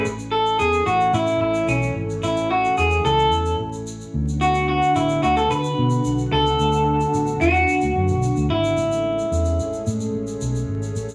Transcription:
0.03 0.59 A1 medium
0.03 4.09 E3 medium
0.03 4.09 A3 medium
0.03 4.09 C#4 medium
0.03 shaker medium
0.19 shaker soft
0.31 0.59 A4 loud
0.46 shaker soft
0.59 0.81 E2 medium
0.59 0.84 G#4 loud
0.59 shaker medium
0.73 shaker soft
0.86 1.13 A1 loud
0.86 1.14 F#4 medium
0.86 shaker soft
1.01 shaker soft
1.13 1.35 A2 medium
1.13 1.40 E4 medium
1.13 shaker medium
1.27 shaker medium
1.40 1.62 A1 medium
1.40 1.66 E4 medium
1.54 shaker soft
1.68 1.90 B1 loud
1.68 1.94 C#4 medium
1.68 shaker medium
1.82 shaker soft
1.95 2.17 G#1 medium
2.10 shaker soft
2.23 2.66 A1 loud
2.23 2.50 E4 medium
2.23 shaker medium
2.37 shaker soft
2.51 2.76 F#4 medium
2.65 shaker soft
2.77 2.99 E2 medium
2.77 3.03 G#4 medium
2.77 shaker medium
2.91 shaker soft
3.05 3.31 C#2 medium
3.05 3.55 A4 loud
3.05 shaker soft
3.19 shaker soft
3.31 3.53 E2 medium
3.31 shaker medium
3.45 shaker soft
3.59 4.03 A1 medium
3.73 shaker soft
3.87 shaker medium
4.01 shaker soft
4.14 4.79 D2 loud
4.14 8.73 D3 medium
4.14 8.73 B3 medium
4.14 8.73 F#4 medium
4.28 shaker soft
4.41 4.66 F#4 loud
4.41 shaker medium
4.54 shaker medium
4.68 4.94 F#4 medium
4.82 shaker soft
4.96 5.17 A1 medium
4.96 5.23 E4 medium
4.96 shaker medium
5.09 shaker medium
5.23 5.45 D2 medium
5.23 5.36 F#4 loud
5.23 shaker soft
5.37 5.49 A4 medium
5.37 shaker soft
5.51 5.72 D3 loud
5.51 6.32 B4 medium
5.51 shaker medium
5.64 shaker medium
5.78 6.00 B2 medium
5.90 shaker soft
6.05 6.27 B1 medium
6.05 shaker medium
6.18 shaker soft
6.32 6.54 C#2 medium
6.32 7.44 A4 loud
6.46 shaker soft
6.59 7.03 D2 loud
6.59 shaker medium
6.73 shaker medium
7.00 shaker soft
7.14 7.36 A1 medium
7.14 shaker medium
7.27 shaker soft
7.41 7.63 E2 medium
7.41 8.46 F#4 medium
7.41 shaker soft
7.55 shaker soft
7.68 shaker medium
7.81 7.93 D2 medium
7.81 shaker medium
7.96 8.11 F#2 medium
8.08 8.31 B1 medium
8.08 shaker soft
8.22 shaker medium
8.36 8.47 D2 medium
8.36 shaker soft
8.50 8.72 G#1 medium
8.50 9.82 E4 medium
8.64 shaker soft
8.77 9.21 A1 loud
8.77 11.15 G#3 medium
8.77 11.15 A3 medium
8.77 11.15 C#4 medium
8.77 shaker medium
8.92 shaker medium
9.19 shaker soft
9.31 9.59 E2 medium
9.31 shaker medium
9.45 shaker medium
9.59 9.81 A1 medium
9.59 shaker soft
9.73 shaker soft
9.87 10.08 A2 loud
9.87 shaker medium
10.00 shaker medium
10.14 10.36 A1 medium
10.27 shaker soft
10.41 10.63 B1 loud
10.41 shaker medium
10.55 shaker soft
10.68 10.90 G#1 medium
10.83 shaker soft
10.95 11.15 A1 loud
10.95 shaker medium
11.09 shaker medium

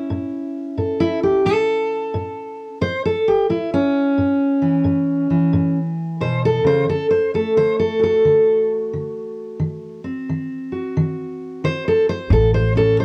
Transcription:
0.00 2.67 C#4 soft
0.00 1.00 E4 soft
0.10 0.73 A2 medium
0.77 1.41 A2 medium
0.77 1.45 A4 medium
1.00 1.23 E4 loud
1.23 1.46 G4 medium
1.45 2.09 A2 medium
1.45 2.81 A4 medium
2.14 2.77 A2 medium
2.81 3.45 A2 medium
2.81 3.04 C5 medium
3.05 3.28 A4 medium
3.28 3.50 G4 medium
3.49 4.13 A2 medium
3.49 3.73 E4 medium
3.74 5.78 C#4 loud
4.18 4.81 A2 medium
4.62 5.29 E3 soft
4.84 5.48 A2 medium
5.30 6.91 E3 soft
5.53 6.17 A2 medium
6.21 6.64 B2 medium
6.21 6.44 C5 medium
6.45 6.66 A4 loud
6.64 6.89 C#3 medium
6.64 6.89 C5 loud
6.89 7.53 D3 medium
6.89 7.10 A4 medium
7.11 7.34 C5 medium
7.34 10.04 A3 medium
7.34 7.57 A4 medium
7.57 8.20 D3 medium
7.57 7.79 C5 loud
7.79 8.02 A4 loud
7.99 9.58 F#4 soft
8.03 8.71 A4 medium
8.25 8.88 D3 medium
8.93 9.56 D3 medium
9.60 10.23 D#3 medium
10.04 12.29 C4 soft
10.29 10.92 D#3 medium
10.72 12.29 F#4 soft
10.97 11.59 D#3 medium
11.64 12.27 D#3 medium
11.64 11.87 C5 loud
11.88 12.09 A4 medium
12.09 12.32 C5 loud
12.30 13.05 A1 loud
12.30 12.94 A2 medium
12.30 12.54 A4 loud
12.54 12.76 C5 loud
12.75 13.05 C#4 soft
12.75 12.99 A4 loud
12.99 13.05 A2 medium
12.99 13.05 C5 medium

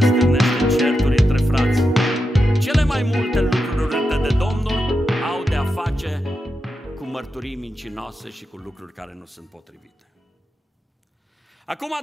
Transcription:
0.00 0.10 G#2 loud
0.00 0.21 B3 medium
0.00 0.56 B3 medium
0.00 0.56 D#4 medium
0.00 0.22 F#4 medium
0.00 0.56 F#4 medium
0.00 0.22 G#4 medium
0.00 0.56 B4 medium
0.00 closed hi-hat soft
0.21 0.35 F#1 medium
0.21 closed hi-hat soft
0.40 snare loud
0.40 closed hi-hat medium
0.59 0.74 G#1 medium
0.59 1.72 B3 medium
0.59 1.72 D#4 medium
0.59 1.73 F#4 medium
0.59 1.73 A#4 medium
0.59 closed hi-hat soft
0.79 0.99 B3 medium
0.79 0.99 F#4 medium
0.79 1.00 G#4 loud
0.79 closed hi-hat medium
0.99 1.13 G#1 medium
0.99 closed hi-hat soft
1.18 1.79 G#1 loud
1.18 kick loud
1.18 closed hi-hat medium
1.38 closed hi-hat soft
1.57 1.77 B3 medium
1.57 1.77 F#4 medium
1.57 1.77 G#4 loud
1.57 closed hi-hat medium
1.76 1.91 F#1 loud
1.76 3.28 B3 medium
1.76 3.28 D#4 medium
1.76 3.29 F#4 medium
1.76 3.29 A#4 medium
1.76 closed hi-hat soft
1.96 snare loud
1.96 closed hi-hat medium
2.16 closed hi-hat soft
2.35 2.64 G#2 medium
2.35 2.55 B3 medium
2.35 2.55 F#4 medium
2.35 2.56 G#4 loud
2.35 kick loud
2.35 closed hi-hat medium
2.55 closed hi-hat soft
2.74 2.89 D#2 loud
2.74 kick loud
2.74 closed hi-hat medium
2.94 3.22 G#2 medium
2.94 closed hi-hat soft
3.13 3.33 B3 medium
3.13 3.33 F#4 medium
3.13 3.34 G#4 medium
3.13 closed hi-hat soft
3.33 3.47 F#1 medium
3.33 3.87 B3 medium
3.33 3.87 D#4 medium
3.33 3.87 F#4 medium
3.33 3.87 A#4 medium
3.33 closed hi-hat soft
3.52 snare loud
3.52 closed hi-hat medium
3.72 3.86 G#1 medium
3.72 closed hi-hat soft
3.91 4.54 A#3 medium
3.91 4.26 C#4 medium
3.91 4.27 E4 medium
3.91 4.54 E4 medium
3.91 4.54 F#4 loud
3.91 4.27 G#4 medium
3.91 4.27 A#4 medium
3.91 closed hi-hat medium
4.11 4.25 F#1 medium
4.11 closed hi-hat soft
4.30 4.91 F#1 medium
4.30 kick loud
4.30 closed hi-hat medium
4.50 closed hi-hat soft
4.69 4.89 A#3 medium
4.69 4.89 E4 medium
4.69 4.89 F#4 medium
4.69 closed hi-hat medium
4.88 5.03 E1 loud
4.88 6.20 C#4 medium
4.88 6.21 E4 medium
4.88 6.21 G#4 medium
4.88 6.21 A#4 medium
4.88 closed hi-hat soft
5.09 snare loud
5.09 closed hi-hat medium
5.28 closed hi-hat soft
5.47 5.75 F#2 medium
5.47 5.67 A#3 medium
5.47 5.67 E4 medium
5.47 5.67 F#4 loud
5.47 kick loud
5.47 closed hi-hat medium
5.67 closed hi-hat soft
5.86 6.00 C#2 loud
5.86 kick loud
5.86 closed hi-hat medium
6.06 6.34 F#2 loud
6.06 closed hi-hat soft
6.25 6.45 A#3 medium
6.25 6.79 C#4 medium
6.25 6.79 E4 medium
6.25 6.45 E4 medium
6.25 6.45 F#4 medium
6.25 6.79 G#4 medium
6.25 6.80 C#5 medium
6.25 closed hi-hat soft
6.45 6.59 E1 medium
6.45 closed hi-hat soft
6.64 snare loud
6.64 closed hi-hat medium
6.83 6.98 F#1 medium
6.83 7.95 C#4 medium
6.83 7.96 E4 medium
6.83 7.96 G#4 medium
6.83 7.97 A#4 medium
6.83 closed hi-hat soft
7.03 7.23 A#3 medium
7.03 7.23 E4 medium
7.03 7.23 F#4 medium
7.03 closed hi-hat medium
7.23 7.37 F#1 medium
7.23 closed hi-hat soft
7.42 8.02 F#1 medium
7.42 kick loud
7.42 closed hi-hat medium
7.62 closed hi-hat soft
7.81 8.01 A#3 medium
7.81 8.01 E4 medium
7.81 8.01 G#4 loud
7.81 closed hi-hat medium
7.99 8.15 E1 medium
7.99 9.51 C#4 medium
7.99 9.52 E4 medium
7.99 9.52 G#4 medium
7.99 9.53 A#4 medium
7.99 closed hi-hat soft
8.20 snare loud
8.20 closed hi-hat medium
8.40 closed hi-hat soft
8.59 8.87 F#2 medium
8.59 8.79 A#3 medium
8.59 8.79 E4 medium
8.59 8.79 F#4 loud
8.59 kick loud
8.59 closed hi-hat medium
8.79 closed hi-hat soft
8.98 9.12 F#2 medium
8.98 kick loud
8.98 closed hi-hat medium
9.18 closed hi-hat soft
9.37 9.51 F#2 medium
9.37 9.57 A#3 medium
9.37 9.57 E4 medium
9.37 9.57 F#4 medium
9.37 9.73 A#5 medium
9.37 closed hi-hat soft
9.56 10.10 C#4 medium
9.56 10.10 E4 medium
9.56 10.11 G#4 medium
9.56 10.11 A#4 medium
9.56 closed hi-hat soft
9.76 10.12 F#5 medium
9.76 snare loud
9.76 closed hi-hat medium
9.96 closed hi-hat soft
10.15 10.43 F#2 medium
10.15 10.35 A#3 medium
10.15 10.50 C#4 medium
10.15 10.35 E4 medium
10.15 10.50 E4 medium
10.15 10.35 F#4 medium
10.15 10.50 G#4 medium
10.15 10.51 A#4 medium
10.15 10.51 D#5 medium
10.15 closed hi-hat medium

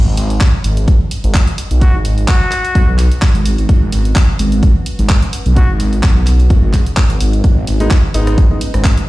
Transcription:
0.00 0.16 G#1 loud
0.00 9.08 C#4 medium
0.17 0.39 G#1 loud
0.17 open hi-hat loud
0.22 9.08 F#4 medium
0.28 9.08 B4 medium
0.28 4.06 D#5 medium
0.28 closed hi-hat medium
0.41 kick loud
0.41 clap loud
0.41 closed hi-hat medium
0.64 0.99 G#1 loud
0.64 open hi-hat loud
0.77 closed hi-hat medium
0.88 kick loud
0.88 closed hi-hat medium
1.11 open hi-hat loud
1.24 1.45 G#1 loud
1.24 closed hi-hat medium
1.34 kick loud
1.34 clap loud
1.34 closed hi-hat medium
1.47 closed hi-hat medium
1.58 open hi-hat loud
1.71 1.92 B1 medium
1.71 closed hi-hat medium
1.81 1.96 F#4 medium
1.81 kick loud
1.81 closed hi-hat medium
1.94 2.27 G#1 loud
2.05 open hi-hat loud
2.18 closed hi-hat medium
2.28 2.94 F#4 loud
2.28 kick loud
2.28 clap loud
2.28 closed hi-hat medium
2.52 clap soft
2.52 open hi-hat loud
2.65 closed hi-hat medium
2.75 2.86 B1 loud
2.75 kick loud
2.75 closed hi-hat medium
2.88 3.09 B1 loud
2.98 clap soft
2.98 open hi-hat loud
3.12 closed hi-hat soft
3.22 kick loud
3.22 clap loud
3.22 closed hi-hat medium
3.35 3.56 G#1 loud
3.35 closed hi-hat medium
3.46 open hi-hat loud
3.58 3.67 G#1 medium
3.58 closed hi-hat soft
3.69 3.91 G#1 loud
3.69 kick loud
3.69 closed hi-hat medium
3.92 4.14 G#1 medium
3.92 open hi-hat loud
4.03 7.81 F#5 medium
4.03 closed hi-hat soft
4.16 kick loud
4.16 clap loud
4.16 closed hi-hat medium
4.39 4.74 G#1 loud
4.39 open hi-hat loud
4.52 closed hi-hat soft
4.63 kick loud
4.63 closed hi-hat medium
4.86 open hi-hat loud
4.99 5.20 G#1 medium
4.99 closed hi-hat soft
5.09 kick loud
5.09 clap loud
5.09 closed hi-hat medium
5.22 closed hi-hat medium
5.33 open hi-hat loud
5.46 5.67 B1 medium
5.46 closed hi-hat soft
5.56 5.71 F#4 medium
5.56 kick loud
5.56 closed hi-hat medium
5.69 6.02 G#1 medium
5.80 open hi-hat loud
5.93 closed hi-hat soft
6.03 6.49 B1 medium
6.03 kick loud
6.03 clap loud
6.03 closed hi-hat medium
6.27 clap soft
6.27 open hi-hat loud
6.40 closed hi-hat soft
6.50 6.84 G#1 loud
6.50 kick loud
6.50 closed hi-hat medium
6.73 kick medium
6.73 clap soft
6.73 open hi-hat loud
6.86 closed hi-hat soft
6.97 kick loud
6.97 clap loud
6.97 closed hi-hat medium
7.10 7.19 G#1 loud
7.10 closed hi-hat medium
7.21 7.42 G#1 loud
7.21 open hi-hat loud
7.33 closed hi-hat soft
7.44 7.66 G#1 loud
7.44 kick loud
7.44 closed hi-hat medium
7.67 7.89 G#1 medium
7.67 open hi-hat loud
7.78 7.87 G#3 medium
7.78 7.87 B3 medium
7.78 7.87 D#4 medium
7.78 9.08 D#5 medium
7.78 closed hi-hat soft
7.91 kick loud
7.91 clap loud
7.91 closed hi-hat medium
8.14 8.49 G#1 loud
8.14 8.48 G#3 medium
8.14 8.48 B3 medium
8.14 8.48 D#4 loud
8.14 open hi-hat loud
8.27 cross-stick medium
8.27 closed hi-hat soft
8.38 kick loud
8.38 closed hi-hat medium
8.51 8.57 G#3 medium
8.51 8.57 B3 medium
8.51 8.57 D#4 medium
8.61 open hi-hat loud
8.74 8.95 G#1 loud
8.74 cross-stick medium
8.74 closed hi-hat soft
8.84 kick loud
8.84 clap loud
8.84 closed hi-hat medium
8.97 closed hi-hat medium

